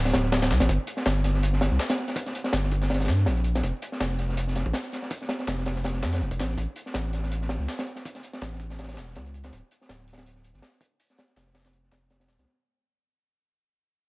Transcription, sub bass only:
0.00 0.12 D1 medium
0.14 0.52 D1 loud
0.51 0.60 C2 medium
0.61 0.68 A1 medium
0.69 0.78 G1 medium
1.06 1.69 G1 loud
1.71 1.79 C2 medium
2.53 3.10 G1 medium
3.08 3.28 G2 medium
3.27 3.62 A#1 medium
3.63 3.72 F1 medium
4.00 4.64 F1 medium
4.66 4.73 A1 medium
5.48 6.04 F1 medium
6.03 6.23 F2 medium
6.21 6.30 F1 loud
6.31 6.41 F1 loud
6.40 6.56 A1 medium
6.58 6.67 A1 medium
6.95 7.58 A1 medium
7.60 7.67 C#2 medium
8.42 8.99 A1 medium
8.97 9.17 E1 medium
9.16 9.51 C#2 medium
9.53 9.62 D1 medium
9.89 10.53 D1 medium
10.55 10.62 G1 medium
11.36 11.90 F1 medium
11.92 12.30 F1 loud
12.29 12.38 D#1 medium
12.38 12.46 C2 medium

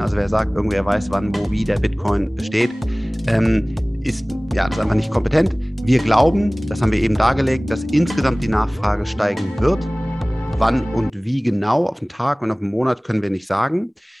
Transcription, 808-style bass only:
0.07 0.38 E1 loud
0.39 1.41 B1 loud
1.45 1.75 E1 loud
1.76 1.99 A1 loud
1.97 2.07 A2 loud
2.08 2.41 C2 loud
2.40 2.50 A2 medium
2.82 3.43 A1 loud
3.45 3.76 A1 loud
3.77 4.48 A1 loud
4.51 4.81 A1 loud
4.83 5.13 A2 loud
5.14 5.45 G1 loud
5.46 6.17 G1 loud
6.20 6.81 D2 loud
6.83 7.14 G1 loud
7.15 8.17 D2 loud
8.21 8.51 G1 loud
8.52 8.75 A1 loud
8.74 8.84 A2 medium
8.84 9.17 C2 loud
9.16 9.26 A2 loud
9.58 10.19 A1 loud
10.21 10.52 A1 loud
10.53 11.10 A1 loud

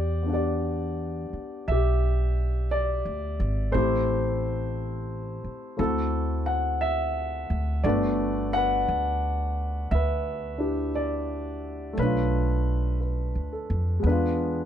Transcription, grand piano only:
0.00 0.31 G4 medium
0.00 0.32 D5 medium
0.22 3.70 B3 soft
0.22 3.72 D4 soft
0.29 1.70 G4 soft
0.29 3.74 F#5 soft
0.34 2.34 D5 medium
1.68 3.71 G4 medium
1.68 2.66 E5 medium
2.71 3.70 D5 medium
3.72 5.75 A3 medium
3.72 5.76 C4 soft
3.72 5.77 E4 medium
3.72 5.84 C5 medium
3.76 5.80 G4 medium
5.77 7.83 A3 soft
5.77 7.84 C4 soft
5.77 7.84 E4 soft
5.77 5.81 F#4 soft
5.77 6.49 A4 medium
5.82 7.82 F#4 medium
6.46 6.82 F#5 medium
6.81 7.80 E5 medium
7.84 11.92 A3 medium
7.84 11.97 B3 soft
7.84 10.57 D4 soft
7.84 11.98 F#4 medium
7.84 8.48 D5 medium
7.88 8.56 B4 medium
8.53 9.93 B4 medium
8.53 9.87 F#5 loud
9.91 11.95 B4 medium
9.91 10.90 E5 medium
10.58 11.97 D4 soft
10.58 11.98 E4 soft
10.58 11.98 G4 soft
10.95 11.94 D5 medium
11.93 14.02 A3 soft
11.97 12.99 B4 medium
11.97 14.05 C#5 soft
12.02 14.05 D4 soft
12.02 14.08 F4 medium
13.01 13.83 B4 soft
13.53 14.26 A4 soft
13.99 14.66 G#3 medium
13.99 14.66 B3 medium
14.06 14.66 D4 soft
14.06 14.66 G#4 soft
14.06 14.66 B4 medium
14.11 14.66 F4 medium

